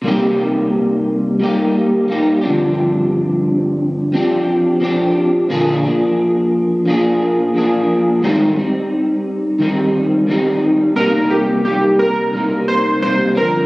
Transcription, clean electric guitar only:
X:1
M:4/4
L:1/8
Q:1/4=88
K:Cm
V:1 name="Clean electric guitar"
[C,G,B,EG]4 [G,B,EG]2 [G,B,EG] [G,,D,F,CDG]- | [G,,D,F,CDG]4 [F,CDG]2 [F,CDG]2 | [B,,D,F,B,DA] [F,B,DA]3 [F,B,DA]2 [F,B,DA]2 | [A,,E,G,CE] [G,CE]3 [E,G,CE]2 [E,G,CE]2 |
[C,G,B,E]2 [C,G,B,E]2 [C,G,B,E]2 [C,G,B,E] [G,,D,F,CD] |]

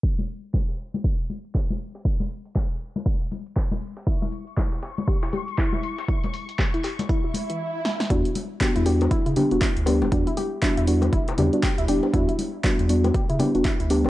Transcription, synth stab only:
X:1
M:4/4
L:1/16
Q:"Swing 16ths" 1/4=119
K:Edor
V:1 name="Synth stab"
z16 | z16 | z16 | z16 |
[G,B,DF] z3 [G,B,DF]2 [G,B,DF]2 z2 [G,B,DG] [G,B,DF] z2 [G,B,DG]2 | [G,B,DF] z3 [G,B,DF]2 [G,B,DF]2 z2 [G,B,DG] [G,B,DF] z2 [G,B,DG]2 | [G,B,DF] z3 [G,B,DF]2 [G,B,DF]2 z2 [G,B,DG] [G,B,DF] z2 [G,B,DG]2 |]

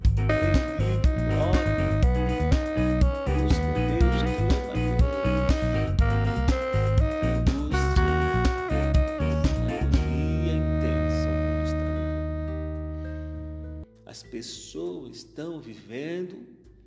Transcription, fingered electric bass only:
X:1
M:4/4
L:1/16
Q:1/4=121
K:Ebm
V:1 name="Fingered electric bass" clef=bass
A,,,3 G,,, z2 A,,,2 z B,,, A,,, G,,, z A,,, G,,, A,,, | =B,,,3 ^D,, z2 B,,,3 z _D,,2 ^D,,2 _B,,,2 | =B,,,3 ^G,,, z2 _B,,,3 z =B,,,2 z _B,,, A,,, _G,,, | A,,,3 =C,, z2 A,,,3 z B,,,2 C,,2 D,,2 |
E,,3 B,,, z2 D,,3 z E,,2 D,, B,,, z D,, | E,,16- | E,,16 |]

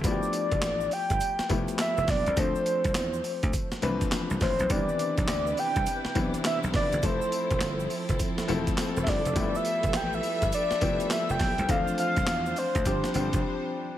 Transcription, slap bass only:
X:1
M:4/4
L:1/16
Q:"Swing 16ths" 1/4=103
K:Gmix
V:1 name="Slap bass" clef=bass
G,,, z2 F,,, A,,,2 z G,,, z2 F,,, z2 F,,, B,,, C,, | D,, z2 C,, E,,2 z D,, z2 C,, z2 C,, A,,, B,,, | C,, z2 B,,, D,,2 z C,, z2 B,,, z2 B,,, F,,, G,,, | F,,, z2 E,,, G,,,2 z F,,, z2 E,,, z2 E,,, G,,, F,,, |
G,,, z2 F,,, A,,,2 z G,,, z2 F,,, z2 F,,, B,,, C,, | D,, z2 C,, E,,2 z D,, G,,, z G,,, F,,, z4 |]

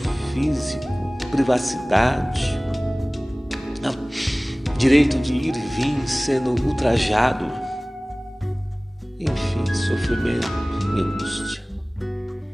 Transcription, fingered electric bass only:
X:1
M:6/8
L:1/8
Q:3/8=52
K:F#dor
V:1 name="Fingered electric bass" clef=bass
C,,2 z3 ^E,,, | F,,,2 z3 B,,, | C,,2 z3 C,, | z6 |
F,,2 E,,4 |]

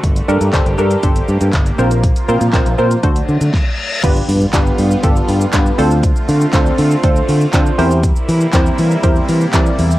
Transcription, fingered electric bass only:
X:1
M:4/4
L:1/16
Q:1/4=120
K:Dm
V:1 name="Fingered electric bass" clef=bass
G,,,2 G,, G,, G,,, G,,, G,,2 G,,,2 G,, G,, G,,,2 B,,,2- | B,,,2 B,, B,, B,,, B,,, B,,2 D,,2 D, D, z4 | [K:Gmix] G,,,2 G,,2 G,,,2 G,,2 G,,,2 G,,2 G,,2 D,,2- | D,,2 D,2 D,,2 D,2 D,,2 D,2 D,2 E,,2- |
E,,2 E,2 E,,2 E,2 E,,2 E,2 E,2 E,,2 |]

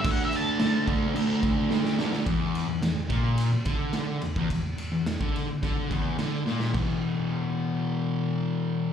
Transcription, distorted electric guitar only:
X:1
M:4/4
L:1/16
Q:1/4=107
K:Dlyd
V:1 name="Distorted electric guitar" clef=bass
[D,A,D]4 [D,A,D]2 [D,A,D]2 [D,A,D]4 [D,A,D]2 [D,A,D]2 | E,,3 E,, E,, E,, ^A,,3 z D,4 E,, E,, | E,,2 E,, E,,2 D,2 z D,2 E,,2 D,2 ^A,,2 | [E,,B,,E,]16 |]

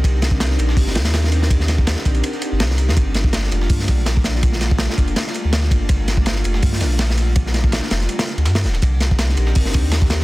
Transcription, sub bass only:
X:1
M:4/4
L:1/16
Q:"Swing 16ths" 1/4=164
K:Cdor
V:1 name="Sub bass" clef=bass
C,,6 B,,,2 G,,,2 E,,6- | E,,4- E,, z B,,,2 z3 G,,, C,,3 F,, | G,,,6 F,,,2 G,,2 B,,,6- | B,,,4- B,,, z F,,,2 z3 D,,3 G,,,2 |
G,,,6 F,,,2 G,,2 B,,,6- | B,,,4- B,,, z F,,,2 z3 D,, G,,2 D,,,2 | C,,6 B,,,2 G,,,2 E,,6 |]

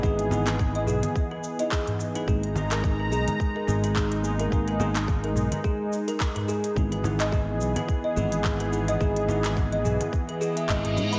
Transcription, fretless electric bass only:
X:1
M:4/4
L:1/8
Q:"Swing 16ths" 1/4=107
K:Elyd
V:1 name="Fretless electric bass" clef=bass
G,,,3 B,,, z4 | G,,,3 B,,, z G,,,3 | G,,,3 B,,, z4 | G,,,3 B,,, z G,,,3 |
G,,,3 B,,, z2 G,,, G,, |]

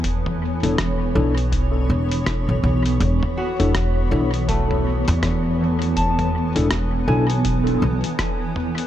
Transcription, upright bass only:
X:1
M:4/4
L:1/16
Q:"Swing 16ths" 1/4=81
K:Emix
V:1 name="Upright bass" clef=bass
E,,3 E,,,3 B,,,4 E,,,3 B,,, B,,,2 | E,,, z2 E,,,3 B,,,4- B,,, E,,4- E,,- | E,,3 E,,,3 B,,,4 B,,, z4 z |]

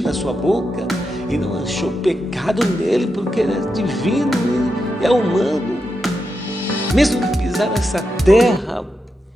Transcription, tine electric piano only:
X:1
M:4/4
L:1/16
Q:1/4=140
K:Bm
V:1 name="Tine electric piano"
[F,B,DA]12 [F,B,DA]4 | [F,B,DA]2 z8 z [F,B,DA] z4 | [G,B,DA]12 [G,B,DA]4 | [G,B,DA]2 z8 z2 [G,B,DA]2 [G,B,DA]2 |
[F,B,DA]12 [F,B,DA]4 |]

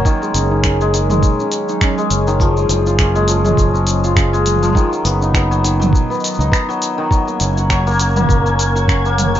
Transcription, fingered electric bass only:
X:1
M:4/4
L:1/16
Q:"Swing 16ths" 1/4=102
K:F#
V:1 name="Fingered electric bass" clef=bass
z2 F,,,6 z6 F,,,2- | F,,,2 F,,,6 F,,,8 | z2 F,,,6 z3 C,, z4 | z2 F,,,6 F,,,8 |]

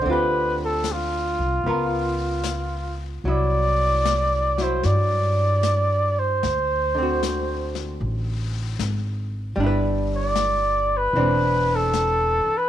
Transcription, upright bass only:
X:1
M:4/4
L:1/8
Q:"Swing" 1/4=76
K:Dmix
V:1 name="Upright bass" clef=bass
D,,3 C,, ^C,,4 | C,,4 G,,4 | D,,4 A,,,2 _A,,,2 | G,,,4 E,,,3 z |]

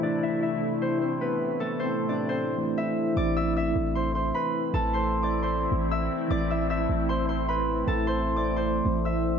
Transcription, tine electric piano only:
X:1
M:4/4
L:1/8
Q:1/4=153
K:Am
V:1 name="Tine electric piano"
[C,E,A,E]8- | [C,E,A,E]4- [C,E,A,E] [E,A,CE]3 | [E,A,CE]8- | [E,A,CE]4- [E,A,CE] [E,A,CE]3 |
[E,A,CE]8- | [E,A,CE]4- [E,A,CE] [E,A,CE]3 |]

